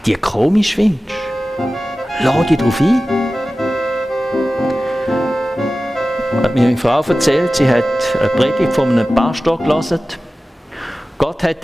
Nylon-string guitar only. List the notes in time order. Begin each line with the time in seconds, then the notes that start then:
1.58 F2 C3 F3 G#3 C4 F4
2.32 F2 C3 F3 G#3 C4 F4
2.57 G3 A#3 C#4 G4
3.08 G3 A#3 C#4 G4
3.58 G3 C4 E4
4.32 G3 C4 E4
4.58 F2 C3 D#3 A3 C4 F4
5.07 F2 C3 D#3 A3 C4 F4
5.56 A#2 F3 G#3 C#4 F4
6.31 A#2 F3 G#3 C#4 F4
6.57 C3 E3 G3 C4 E4
7.06 C3 E3 G3 C4 E4
7.56 F2 C3 F3 G#3 C4 F4
8.32 F2 C3 F3 G#3 C4 F4
8.58 F2 C3 F3 G#3 C4 F4
9.08 C3 E3 A#3 C4 E4
9.58 F2 C3 F3 G#3 C4 F4